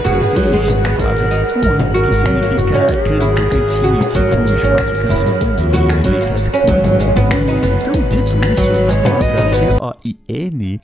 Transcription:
0.00 6.69 F#5 medium
0.05 0.18 F#1 loud
0.05 0.21 F#4 medium
0.05 0.73 G#4 loud
0.05 mid tom medium
0.05 shaker medium
0.22 mid tom medium
0.22 shaker soft
0.36 0.52 F#3 medium
0.36 kick medium
0.36 open hi-hat medium
0.36 shaker soft
0.53 0.94 G#1 medium
0.53 0.67 G#3 medium
0.53 open hi-hat soft
0.68 frame drum medium
0.68 shaker medium
0.85 0.99 B3 medium
0.85 finger snap medium
0.85 shaker soft
0.99 1.42 G#1 medium
0.99 1.59 A#4 loud
0.99 kick medium
0.99 open hi-hat medium
0.99 shaker soft
1.17 open hi-hat soft
1.17 shaker soft
1.31 1.41 D#4 medium
1.31 shaker medium
1.49 shaker soft
1.63 2.05 G#1 loud
1.63 1.77 A#4 medium
1.63 kick loud
1.63 open hi-hat medium
1.63 shaker soft
1.79 mid tom medium
1.79 open hi-hat soft
1.79 frame drum medium
1.94 2.10 F#4 medium
1.94 2.59 A#4 loud
1.94 shaker medium
2.11 2.52 G#1 medium
2.11 shaker soft
2.26 2.42 F#3 medium
2.26 finger snap medium
2.26 kick loud
2.26 open hi-hat medium
2.26 shaker soft
2.42 2.57 A#3 medium
2.42 open hi-hat soft
2.42 shaker soft
2.57 2.70 F#1 medium
2.57 2.91 F#4 medium
2.57 mid tom medium
2.57 shaker medium
2.74 2.88 C#4 medium
2.74 mid tom medium
2.74 shaker soft
2.89 4.15 G#4 loud
2.89 kick medium
2.89 open hi-hat medium
2.89 shaker soft
3.05 3.47 G#1 medium
3.05 open hi-hat soft
3.20 3.30 E4 medium
3.20 shaker medium
3.37 finger snap medium
3.37 shaker soft
3.52 3.94 G#1 medium
3.52 kick medium
3.52 open hi-hat medium
3.52 shaker soft
3.69 open hi-hat soft
3.69 shaker soft
3.84 4.00 F#4 medium
3.84 shaker medium
4.01 frame drum medium
4.01 shaker soft
4.15 4.58 G#1 loud
4.15 4.31 F#3 medium
4.15 6.01 A#4 loud
4.15 kick medium
4.15 open hi-hat medium
4.15 shaker soft
4.31 4.46 A#3 medium
4.31 mid tom medium
4.31 open hi-hat soft
4.31 frame drum medium
4.31 shaker soft
4.47 shaker medium
4.63 5.04 G#1 medium
4.63 4.78 C#4 medium
4.63 shaker soft
4.78 finger snap medium
4.78 kick medium
4.78 open hi-hat medium
4.78 shaker soft
4.95 open hi-hat soft
4.95 shaker soft
5.09 5.23 F#1 loud
5.09 5.20 E4 medium
5.09 mid tom medium
5.09 shaker medium
5.26 mid tom medium
5.26 open hi-hat soft
5.26 shaker soft
5.41 kick loud
5.41 open hi-hat medium
5.41 shaker soft
5.58 5.99 D#2 medium
5.58 open hi-hat soft
5.58 shaker soft
5.73 5.89 F#4 medium
5.73 frame drum medium
5.73 shaker medium
5.89 finger snap medium
5.89 open hi-hat soft
5.89 shaker soft
6.04 6.47 G#1 medium
6.04 6.21 F#3 medium
6.04 kick medium
6.04 open hi-hat medium
6.04 shaker soft
6.21 6.36 A#3 medium
6.21 open hi-hat soft
6.21 shaker soft
6.37 shaker medium
6.54 6.67 C#4 medium
6.54 shaker soft
6.67 7.10 G#1 medium
6.67 6.98 F#3 loud
6.67 kick loud
6.67 open hi-hat medium
6.67 impact medium
6.67 shaker soft
6.84 open hi-hat soft
6.84 frame drum medium
6.84 shaker soft
7.00 7.16 G#3 medium
7.00 shaker medium
7.16 7.57 G#1 medium
7.16 7.30 B3 loud
7.16 mid tom medium
7.16 shaker soft
7.31 7.84 B4 medium
7.31 finger snap medium
7.31 kick loud
7.31 open hi-hat medium
7.31 shaker soft
7.48 7.62 D#4 medium
7.48 open hi-hat soft
7.63 7.76 F#1 loud
7.63 8.24 B3 medium
7.63 shaker medium
7.80 shaker soft
7.88 7.97 C#5 medium
7.94 8.92 B4 medium
7.94 kick loud
7.94 open hi-hat medium
7.94 shaker soft
8.11 8.52 G#1 medium
8.11 mid tom medium
8.11 open hi-hat soft
8.26 shaker medium
8.43 finger snap medium
8.43 shaker soft
8.57 9.00 G#1 medium
8.57 8.88 F#3 loud
8.57 kick loud
8.57 open hi-hat medium
8.57 shaker soft
8.74 open hi-hat soft
8.74 shaker soft
8.89 9.05 G#3 medium
8.89 9.23 C#5 loud
8.89 shaker medium
9.05 9.20 B3 loud
9.05 mid tom medium
9.05 frame drum medium
9.05 shaker soft
9.21 9.63 G#1 medium
9.21 9.55 D#5 loud
9.21 kick loud
9.21 open hi-hat medium
9.21 shaker soft
9.37 9.51 D#4 medium
9.37 open hi-hat soft
9.37 frame drum medium
9.37 shaker soft
9.52 9.78 B3 medium
9.52 9.78 B4 loud
9.52 shaker medium
9.69 9.78 G#1 loud
9.69 shaker soft

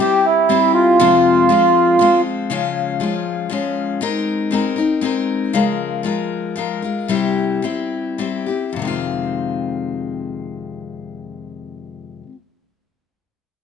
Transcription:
0.00 0.48 G3 medium
0.00 0.48 C4 medium
0.00 0.50 E4 medium
0.00 0.26 G4 loud
0.00 0.51 G4 medium
0.26 0.72 E4 loud
0.49 1.00 G3 medium
0.49 1.00 C4 medium
0.49 1.01 E4 medium
0.49 1.01 G4 medium
0.74 2.21 F4 loud
1.00 1.50 F2 medium
1.00 1.50 C3 loud
1.00 1.48 F3 medium
1.00 1.49 G#3 medium
1.00 1.50 C4 loud
1.00 1.51 F4 loud
1.49 1.98 F3 medium
1.49 2.00 G#3 medium
1.49 2.00 C4 medium
1.49 2.01 F4 medium
1.99 2.49 F3 medium
1.99 2.50 G#3 medium
1.99 2.51 C4 medium
1.99 2.51 F4 medium
2.50 3.00 C#3 medium
2.50 2.99 F3 medium
2.50 3.00 G#3 medium
2.50 3.01 C#4 medium
2.50 3.02 F4 medium
3.00 3.48 F3 medium
3.00 3.51 G#3 medium
3.00 3.51 C#4 medium
3.00 3.52 F4 medium
3.50 4.00 F3 medium
3.50 4.01 G#3 medium
3.50 4.02 C#4 medium
3.50 4.02 F4 medium
4.01 4.50 G#3 medium
4.01 4.51 C4 medium
4.01 4.52 D#4 medium
4.01 4.53 A#4 medium
4.51 4.77 G#3 medium
4.51 4.77 C4 medium
4.51 4.77 D#4 medium
4.51 4.75 A#4 medium
4.76 5.01 C4 soft
4.76 5.02 D#4 soft
4.76 5.02 A#4 soft
5.01 5.52 G#3 medium
5.01 5.53 C4 medium
5.01 5.53 D#4 medium
5.01 5.54 A#4 medium
5.53 6.04 C#3 medium
5.53 6.02 F3 medium
5.53 6.03 G#3 medium
5.53 6.04 F4 medium
5.53 6.05 A#4 medium
6.03 6.54 F3 soft
6.03 6.55 G#3 medium
6.03 6.56 F4 medium
6.03 6.56 A#4 medium
6.56 6.81 F3 medium
6.56 6.82 G#3 medium
6.56 6.82 F4 medium
6.56 6.81 A#4 medium
6.82 7.09 G#3 soft
6.82 7.09 F4 soft
6.82 7.08 A#4 soft
7.08 7.62 C3 medium
7.08 7.61 G3 medium
7.08 7.63 C4 medium
7.08 7.63 E4 medium
7.08 7.63 G4 medium
7.62 8.17 G3 medium
7.62 8.18 C4 medium
7.62 8.19 E4 medium
7.62 8.20 G4 medium
8.18 8.47 G3 soft
8.18 8.47 C4 medium
8.18 8.47 E4 medium
8.18 8.45 G4 medium
8.46 8.77 C4 soft
8.46 8.77 E4 soft
8.46 8.76 G4 soft
8.73 12.23 F2 medium
8.73 12.26 C3 medium
8.79 12.29 D#3 medium
8.79 12.32 G#3 medium
8.85 12.35 C4 medium
8.85 12.37 F4 medium

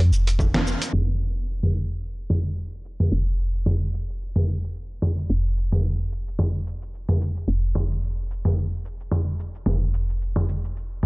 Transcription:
0.00 0.13 F2 medium
0.00 closed hi-hat soft
0.11 0.75 F1 loud
0.11 shaker medium
0.27 closed hi-hat medium
0.27 shaker soft
0.39 kick loud
0.39 mid tom medium
0.39 shaker soft
0.54 snare medium
0.54 closed hi-hat soft
0.67 shaker medium
0.82 closed hi-hat medium
0.82 shaker soft
0.93 3.09 F1 medium
0.93 mid tom medium
1.21 shaker medium
1.37 shaker soft
1.48 shaker soft
1.63 mid tom medium
1.76 shaker medium
1.91 shaker soft
2.03 shaker soft
2.30 mid tom medium
2.30 shaker medium
2.46 shaker soft
2.58 shaker soft
2.85 shaker medium
3.00 mid tom medium
3.00 shaker soft
3.12 5.28 F1 medium
3.12 shaker soft
3.39 shaker medium
3.55 shaker soft
3.66 mid tom medium
3.66 shaker soft
3.94 shaker medium
4.09 shaker soft
4.21 shaker soft
4.36 mid tom medium
4.48 shaker medium
4.64 shaker soft
4.76 shaker soft
5.02 mid tom medium
5.02 shaker medium
5.18 shaker soft
5.30 7.46 F1 medium
5.30 shaker soft
5.57 shaker medium
5.72 mid tom medium
5.72 shaker soft
5.85 shaker soft
6.12 shaker medium
6.27 shaker soft
6.39 mid tom medium
6.39 shaker soft
6.67 shaker medium
6.82 shaker soft
6.94 shaker soft
7.09 mid tom medium
7.21 shaker medium
7.37 shaker soft
7.48 9.64 F1 medium
7.48 shaker soft
7.75 mid tom medium
7.75 shaker medium
7.91 shaker soft
8.03 shaker soft
8.31 shaker medium
8.45 mid tom medium
8.45 shaker soft
8.58 shaker soft
8.85 shaker medium
9.00 shaker soft
9.12 mid tom medium
9.12 shaker soft
9.39 shaker medium
9.55 shaker soft
9.66 11.06 F1 medium
9.66 mid tom medium
9.66 shaker soft
9.94 shaker medium
10.09 shaker soft
10.21 shaker soft
10.36 mid tom medium
10.49 shaker medium
10.64 shaker soft
10.76 shaker soft

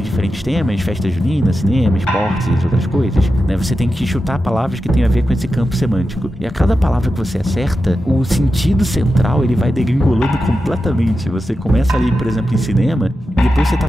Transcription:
0.02 taiko high soft
0.13 taiko low-mid loud
0.13 taiko high medium
0.24 taiko high soft
0.33 taiko high medium
0.45 taiko high soft
0.56 taiko low-mid loud
0.56 taiko high medium
0.67 taiko high soft
0.78 taiko low-mid medium
0.78 taiko high medium
0.89 taiko low-mid medium
0.99 taiko low-mid medium
0.99 taiko high medium
1.09 taiko high soft
1.21 taiko low-mid medium
1.21 taiko high medium
1.32 taiko high soft
1.42 taiko low-mid loud
1.42 taiko mid loud
1.42 taiko high medium
1.64 taiko low-mid medium
1.64 taiko mid medium
1.64 taiko high medium
1.75 taiko low-mid medium
1.75 taiko mid medium
1.75 taiko high soft
1.85 taiko low-mid loud
1.85 taiko mid loud
1.85 taiko high medium
1.98 taiko high soft
2.07 taiko rim medium
2.07 taiko high medium
2.19 taiko high soft
2.29 taiko low-mid medium
2.29 taiko mid medium
2.29 taiko high medium
2.40 taiko low-mid medium
2.40 taiko mid medium
2.51 taiko low-mid loud
2.51 taiko mid loud
2.51 taiko high medium
2.62 taiko high soft
2.72 taiko low-mid loud
2.72 taiko mid medium
2.72 taiko high medium
2.84 taiko high soft
2.93 taiko low-mid medium
2.93 taiko mid loud
2.93 taiko high medium
3.06 taiko high soft
3.16 taiko loud
3.16 taiko low-mid loud
3.16 taiko high medium
3.28 taiko high soft
3.37 taiko low-mid loud
3.37 taiko high medium
3.50 taiko high soft
3.60 taiko low-mid medium
3.60 taiko high medium
3.70 taiko low-mid medium
3.70 taiko high soft
3.81 taiko low-mid medium
3.81 taiko high medium
3.92 taiko high soft
4.02 taiko low-mid medium
4.02 taiko high medium
4.13 taiko low-mid medium
4.13 taiko high soft
4.24 taiko low-mid medium
4.24 taiko high medium
4.34 taiko low-mid medium
4.34 taiko high soft
4.46 taiko high medium
4.57 taiko high soft
4.67 taiko high medium
4.77 taiko high soft
4.88 taiko loud
4.88 taiko mid loud
4.88 taiko high medium
4.99 taiko high soft
5.09 taiko mid loud
5.09 taiko high soft
5.20 taiko high soft
5.31 taiko mid medium
5.31 taiko high medium
5.41 taiko mid medium
5.41 taiko high soft
5.51 taiko mid loud
5.51 taiko high medium
5.62 taiko high soft
5.73 taiko mid medium
5.73 taiko high medium
5.84 taiko mid medium
5.84 taiko high soft
5.95 taiko mid medium
5.95 taiko high soft
6.06 taiko mid medium
6.06 taiko high soft
6.17 taiko high medium
6.28 taiko high soft
6.40 taiko high medium
6.51 taiko high soft
6.60 taiko medium
6.60 taiko low-mid loud
6.60 taiko high medium
6.71 taiko high soft
6.81 taiko low-mid loud
6.81 taiko high medium
6.93 taiko high soft
7.02 taiko low-mid loud
7.02 taiko high medium
7.14 taiko high soft
7.25 taiko high medium
7.36 taiko high soft
7.45 taiko low-mid loud
7.45 taiko high medium
7.56 taiko high soft
7.66 taiko low-mid medium
7.66 taiko high medium
7.77 taiko low-mid medium
7.77 taiko high soft
7.88 taiko low-mid medium
7.88 taiko high medium
8.00 taiko high soft
8.09 taiko low-mid medium
8.09 taiko high medium
8.21 taiko high soft
8.30 taiko medium
8.30 taiko low-mid medium
8.30 taiko mid medium
8.30 taiko high medium
8.42 taiko low-mid medium
8.42 taiko mid medium
8.42 taiko high soft
8.52 taiko low-mid medium
8.52 taiko mid medium
8.52 taiko high medium
8.63 taiko low-mid medium
8.63 taiko mid medium
8.73 taiko low-mid medium
8.73 taiko mid medium
8.73 taiko high medium
8.84 taiko high medium
8.94 taiko medium
8.94 taiko low-mid medium
8.94 taiko mid medium
8.94 taiko high medium
9.05 taiko low-mid medium
9.05 taiko mid medium
9.05 taiko high soft
9.15 taiko low-mid loud
9.15 taiko mid loud
9.15 taiko high medium
9.25 taiko high soft
9.36 taiko low-mid loud
9.36 taiko mid loud
9.36 taiko high medium
9.47 taiko high soft
9.58 taiko low-mid medium
9.58 taiko mid medium
9.58 taiko high medium
9.69 taiko high soft
9.79 taiko low-mid medium
9.79 taiko mid medium
9.79 taiko high medium
9.90 taiko high soft
10.01 taiko loud
10.01 taiko low-mid loud
10.01 taiko high medium
10.22 taiko rim medium
10.22 taiko high medium
10.33 taiko high medium
10.43 taiko low-mid loud
10.43 taiko high medium
10.64 taiko low-mid medium
10.64 taiko high medium
10.75 taiko low-mid medium
10.85 taiko low-mid loud
10.85 taiko high medium
11.06 taiko low-mid medium
11.06 taiko high medium
11.16 taiko high medium
11.27 taiko high medium
11.59 taiko high medium
11.69 taiko medium
11.69 taiko mid loud
11.69 taiko high medium
11.90 taiko rim medium
11.90 taiko high medium
12.01 taiko high medium
12.11 taiko mid loud
12.11 taiko high medium
12.33 taiko mid medium
12.33 taiko high medium
12.44 taiko mid medium
12.53 taiko mid loud
12.53 taiko high medium
12.75 taiko mid loud
12.86 taiko high medium
12.97 taiko high medium
13.28 taiko high medium
13.37 taiko rim medium
13.37 taiko loud
13.37 taiko high medium
13.59 taiko rim medium
13.59 taiko high medium
13.70 taiko high medium
13.79 taiko low-mid medium
13.79 taiko high medium

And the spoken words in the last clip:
diferentes temas, festa junina, cinema, esportes e outras coisas, né? Você tem que chutar palavras que tem a ver com esse campo semântico. E a cada palavra que você acerta, o sentido central ele vai degringolando completamente. Você começa ali, por exemplo, em cinema, e depois você tá